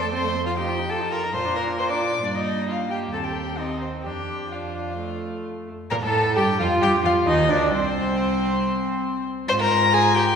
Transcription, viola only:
0, 0, Header, 1, 2, 480
1, 0, Start_track
1, 0, Key_signature, -2, "major"
1, 0, Tempo, 445104
1, 496, Time_signature, 4, 2, 24, 8
1, 3378, Tempo, 460829
1, 7218, Tempo, 445104
1, 11031, End_track
2, 0, Start_track
2, 0, Title_t, "Viola"
2, 0, Program_c, 0, 41
2, 24, Note_on_c, 0, 57, 54
2, 140, Note_on_c, 0, 60, 56
2, 156, Note_off_c, 0, 57, 0
2, 260, Note_on_c, 0, 57, 52
2, 276, Note_off_c, 0, 60, 0
2, 382, Note_on_c, 0, 60, 46
2, 398, Note_off_c, 0, 57, 0
2, 496, Note_off_c, 0, 60, 0
2, 503, Note_on_c, 0, 65, 49
2, 612, Note_on_c, 0, 63, 53
2, 628, Note_off_c, 0, 65, 0
2, 741, Note_on_c, 0, 65, 48
2, 757, Note_off_c, 0, 63, 0
2, 852, Note_on_c, 0, 63, 50
2, 868, Note_off_c, 0, 65, 0
2, 963, Note_off_c, 0, 63, 0
2, 970, Note_on_c, 0, 65, 60
2, 1088, Note_on_c, 0, 63, 52
2, 1105, Note_off_c, 0, 65, 0
2, 1208, Note_on_c, 0, 65, 55
2, 1225, Note_off_c, 0, 63, 0
2, 1330, Note_on_c, 0, 63, 49
2, 1346, Note_off_c, 0, 65, 0
2, 1444, Note_off_c, 0, 63, 0
2, 1450, Note_on_c, 0, 65, 60
2, 1569, Note_on_c, 0, 62, 47
2, 1585, Note_off_c, 0, 65, 0
2, 1679, Note_on_c, 0, 65, 51
2, 1695, Note_off_c, 0, 62, 0
2, 1806, Note_on_c, 0, 62, 45
2, 1822, Note_off_c, 0, 65, 0
2, 1914, Note_off_c, 0, 62, 0
2, 1921, Note_on_c, 0, 65, 51
2, 2046, Note_on_c, 0, 62, 50
2, 2062, Note_off_c, 0, 65, 0
2, 2166, Note_on_c, 0, 65, 47
2, 2182, Note_off_c, 0, 62, 0
2, 2288, Note_on_c, 0, 62, 47
2, 2304, Note_off_c, 0, 65, 0
2, 2412, Note_off_c, 0, 62, 0
2, 2416, Note_on_c, 0, 58, 56
2, 3379, Note_on_c, 0, 60, 50
2, 3395, Note_off_c, 0, 58, 0
2, 3846, Note_off_c, 0, 60, 0
2, 3852, Note_on_c, 0, 60, 47
2, 4344, Note_on_c, 0, 62, 38
2, 4360, Note_off_c, 0, 60, 0
2, 4828, Note_off_c, 0, 62, 0
2, 4834, Note_on_c, 0, 62, 46
2, 5302, Note_off_c, 0, 62, 0
2, 5308, Note_on_c, 0, 57, 46
2, 6048, Note_off_c, 0, 57, 0
2, 6270, Note_on_c, 0, 70, 87
2, 6319, Note_off_c, 0, 70, 0
2, 6397, Note_on_c, 0, 69, 95
2, 6739, Note_off_c, 0, 69, 0
2, 6745, Note_on_c, 0, 67, 93
2, 6829, Note_off_c, 0, 67, 0
2, 6986, Note_on_c, 0, 65, 88
2, 7224, Note_on_c, 0, 67, 100
2, 7240, Note_off_c, 0, 65, 0
2, 7462, Note_off_c, 0, 67, 0
2, 7468, Note_on_c, 0, 65, 81
2, 7707, Note_on_c, 0, 63, 78
2, 7723, Note_off_c, 0, 65, 0
2, 7940, Note_off_c, 0, 63, 0
2, 7946, Note_on_c, 0, 62, 80
2, 8179, Note_off_c, 0, 62, 0
2, 8189, Note_on_c, 0, 60, 85
2, 9829, Note_off_c, 0, 60, 0
2, 10104, Note_on_c, 0, 65, 77
2, 11031, Note_off_c, 0, 65, 0
2, 11031, End_track
0, 0, End_of_file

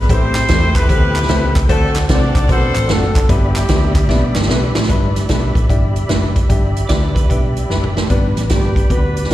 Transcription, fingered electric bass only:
0, 0, Header, 1, 2, 480
1, 0, Start_track
1, 0, Key_signature, 1, "major"
1, 0, Tempo, 400267
1, 118, Time_signature, 4, 2, 24, 8
1, 11193, End_track
2, 0, Start_track
2, 0, Title_t, "Fingered electric bass"
2, 0, Program_c, 0, 33
2, 113, Note_on_c, 0, 33, 100
2, 522, Note_off_c, 0, 33, 0
2, 590, Note_on_c, 0, 40, 99
2, 1000, Note_off_c, 0, 40, 0
2, 1066, Note_on_c, 0, 38, 91
2, 1478, Note_off_c, 0, 38, 0
2, 1558, Note_on_c, 0, 37, 106
2, 1965, Note_off_c, 0, 37, 0
2, 2030, Note_on_c, 0, 38, 119
2, 2439, Note_off_c, 0, 38, 0
2, 2513, Note_on_c, 0, 36, 102
2, 2921, Note_off_c, 0, 36, 0
2, 2987, Note_on_c, 0, 35, 113
2, 3253, Note_off_c, 0, 35, 0
2, 3298, Note_on_c, 0, 33, 87
2, 3444, Note_off_c, 0, 33, 0
2, 3472, Note_on_c, 0, 30, 88
2, 3880, Note_off_c, 0, 30, 0
2, 3945, Note_on_c, 0, 31, 105
2, 4356, Note_off_c, 0, 31, 0
2, 4429, Note_on_c, 0, 38, 102
2, 4901, Note_on_c, 0, 35, 102
2, 4919, Note_off_c, 0, 38, 0
2, 5169, Note_off_c, 0, 35, 0
2, 5227, Note_on_c, 0, 31, 89
2, 5369, Note_off_c, 0, 31, 0
2, 5401, Note_on_c, 0, 35, 109
2, 5661, Note_off_c, 0, 35, 0
2, 5708, Note_on_c, 0, 33, 79
2, 5849, Note_off_c, 0, 33, 0
2, 5866, Note_on_c, 0, 31, 93
2, 6276, Note_off_c, 0, 31, 0
2, 6354, Note_on_c, 0, 35, 96
2, 6617, Note_off_c, 0, 35, 0
2, 6658, Note_on_c, 0, 33, 84
2, 6804, Note_off_c, 0, 33, 0
2, 6829, Note_on_c, 0, 31, 89
2, 7239, Note_off_c, 0, 31, 0
2, 7307, Note_on_c, 0, 30, 89
2, 7718, Note_off_c, 0, 30, 0
2, 7792, Note_on_c, 0, 31, 90
2, 8201, Note_off_c, 0, 31, 0
2, 8271, Note_on_c, 0, 38, 87
2, 8681, Note_off_c, 0, 38, 0
2, 8751, Note_on_c, 0, 35, 103
2, 9161, Note_off_c, 0, 35, 0
2, 9227, Note_on_c, 0, 30, 90
2, 9640, Note_off_c, 0, 30, 0
2, 9715, Note_on_c, 0, 31, 84
2, 9980, Note_off_c, 0, 31, 0
2, 10018, Note_on_c, 0, 33, 87
2, 10166, Note_off_c, 0, 33, 0
2, 10198, Note_on_c, 0, 31, 93
2, 10606, Note_off_c, 0, 31, 0
2, 10674, Note_on_c, 0, 38, 90
2, 11085, Note_off_c, 0, 38, 0
2, 11153, Note_on_c, 0, 36, 85
2, 11193, Note_off_c, 0, 36, 0
2, 11193, End_track
0, 0, End_of_file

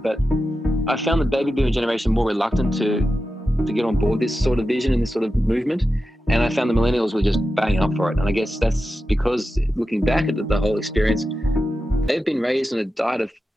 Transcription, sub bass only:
0, 0, Header, 1, 2, 480
1, 0, Start_track
1, 0, Key_signature, -6, "minor"
1, 0, Tempo, 468750
1, 1379, Time_signature, 4, 2, 24, 8
1, 12374, End_track
2, 0, Start_track
2, 0, Title_t, "Sub bass"
2, 0, Program_c, 0, 38
2, 179, Note_on_c, 0, 27, 86
2, 343, Note_off_c, 0, 27, 0
2, 659, Note_on_c, 0, 27, 86
2, 823, Note_off_c, 0, 27, 0
2, 1139, Note_on_c, 0, 27, 88
2, 1303, Note_off_c, 0, 27, 0
2, 1619, Note_on_c, 0, 27, 98
2, 1783, Note_off_c, 0, 27, 0
2, 2098, Note_on_c, 0, 27, 87
2, 2263, Note_off_c, 0, 27, 0
2, 2579, Note_on_c, 0, 27, 90
2, 2743, Note_off_c, 0, 27, 0
2, 3060, Note_on_c, 0, 27, 87
2, 3223, Note_off_c, 0, 27, 0
2, 3539, Note_on_c, 0, 27, 99
2, 3703, Note_off_c, 0, 27, 0
2, 4020, Note_on_c, 0, 27, 85
2, 4183, Note_off_c, 0, 27, 0
2, 4500, Note_on_c, 0, 27, 86
2, 4663, Note_off_c, 0, 27, 0
2, 4980, Note_on_c, 0, 27, 92
2, 5143, Note_off_c, 0, 27, 0
2, 5459, Note_on_c, 0, 27, 97
2, 5623, Note_off_c, 0, 27, 0
2, 5939, Note_on_c, 0, 27, 89
2, 6103, Note_off_c, 0, 27, 0
2, 6419, Note_on_c, 0, 27, 90
2, 6583, Note_off_c, 0, 27, 0
2, 6899, Note_on_c, 0, 27, 89
2, 7063, Note_off_c, 0, 27, 0
2, 7379, Note_on_c, 0, 27, 99
2, 7543, Note_off_c, 0, 27, 0
2, 7858, Note_on_c, 0, 27, 85
2, 8023, Note_off_c, 0, 27, 0
2, 8338, Note_on_c, 0, 27, 88
2, 8502, Note_off_c, 0, 27, 0
2, 8818, Note_on_c, 0, 27, 89
2, 8982, Note_off_c, 0, 27, 0
2, 9298, Note_on_c, 0, 27, 101
2, 9463, Note_off_c, 0, 27, 0
2, 9777, Note_on_c, 0, 27, 88
2, 9942, Note_off_c, 0, 27, 0
2, 10258, Note_on_c, 0, 27, 86
2, 10422, Note_off_c, 0, 27, 0
2, 10738, Note_on_c, 0, 27, 88
2, 10902, Note_off_c, 0, 27, 0
2, 11218, Note_on_c, 0, 27, 99
2, 11382, Note_off_c, 0, 27, 0
2, 11698, Note_on_c, 0, 27, 89
2, 11862, Note_off_c, 0, 27, 0
2, 12179, Note_on_c, 0, 27, 90
2, 12343, Note_off_c, 0, 27, 0
2, 12374, End_track
0, 0, End_of_file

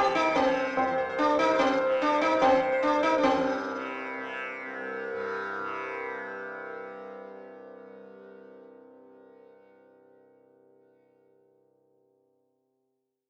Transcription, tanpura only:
0, 0, Header, 1, 2, 480
1, 0, Start_track
1, 0, Tempo, 409556
1, 416, Time_signature, 7, 2, 24, 8
1, 5691, Tempo, 400802
1, 15797, End_track
2, 0, Start_track
2, 0, Title_t, "Tanpura"
2, 0, Program_c, 0, 104
2, 0, Note_on_c, 0, 36, 62
2, 0, Note_on_c, 0, 43, 65
2, 0, Note_on_c, 0, 48, 72
2, 429, Note_off_c, 0, 48, 0
2, 429, Note_on_c, 0, 48, 72
2, 995, Note_off_c, 0, 36, 0
2, 999, Note_on_c, 0, 36, 72
2, 1553, Note_off_c, 0, 43, 0
2, 1557, Note_on_c, 0, 43, 75
2, 2109, Note_off_c, 0, 48, 0
2, 2109, Note_on_c, 0, 48, 67
2, 2686, Note_off_c, 0, 48, 0
2, 2686, Note_on_c, 0, 48, 66
2, 3252, Note_off_c, 0, 36, 0
2, 3257, Note_on_c, 0, 36, 68
2, 3794, Note_off_c, 0, 43, 0
2, 3798, Note_on_c, 0, 43, 60
2, 4350, Note_off_c, 0, 48, 0
2, 4350, Note_on_c, 0, 48, 61
2, 4893, Note_off_c, 0, 48, 0
2, 4893, Note_on_c, 0, 48, 70
2, 5456, Note_off_c, 0, 36, 0
2, 5461, Note_on_c, 0, 36, 67
2, 6010, Note_off_c, 0, 43, 0
2, 6015, Note_on_c, 0, 43, 67
2, 6575, Note_off_c, 0, 48, 0
2, 6575, Note_on_c, 0, 48, 68
2, 14019, Note_off_c, 0, 36, 0
2, 14578, Note_off_c, 0, 43, 0
2, 15138, Note_off_c, 0, 48, 0
2, 15797, End_track
0, 0, End_of_file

